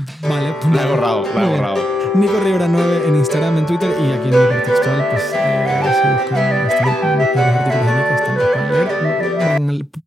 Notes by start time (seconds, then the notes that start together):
0.23 B2 D3 A3 G4
0.74 B2 D3 A3 G4
1.24 G2 E3 C4 G4
1.75 G2 E3 C4 G4
2.26 G2 E3 B3 G4
2.77 G2 E3 B3 G4
3.29 A2 D3 A3 F#4
3.80 A2 D3 A3 F#4
4.32 A2 D3 B3 G4 B4
4.50 D5
4.66 A2 D3 B3 G4 B4
4.82 A2 D3 B3 G4 D5
5.00 E5
5.16 D3 B3 G4 D5
5.31 G2 E3 C4 G4 E5
5.66 G2 E3 C4 F#5
5.70 G4
5.82 G2 E3 C4 G4 A5
5.86 G5
6.18 E3 C4 G4
6.32 G2 E3 F#5
6.36 B3 G4 E5
6.51 D5
6.67 G2 E3 B3 E5
6.72 G4
6.84 E3 B3 G4 B5
6.88 G2 A5
7.02 G5
7.18 B3 G4 E5
7.22 E3
7.35 A2 D3 A3 F#4 F#5
7.53 F#5
7.70 A2 D3 A3 F#4 E5
7.85 A2 D3 A3 F#4 D5
8.21 D3 A3 F#4
8.36 G2 D3 B3 B4
8.40 G4
8.53 D5
8.70 G2 B4
8.74 D3 B3 G4
8.86 G4 D5 E5
8.90 G2 D3 B3
9.05 E5
9.20 B3 G4 D5
9.26 D3
9.36 G2 E5
9.40 E3 C4 G4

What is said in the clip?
vale. Pues La he borrado, la he bien. borrado. Nico Rivera 9 en Instagram, en Twitter y aquí en Hipertextual, pues eh, si buscan, están muchos de los artículos de Nico, están, los pueden leer. Van al-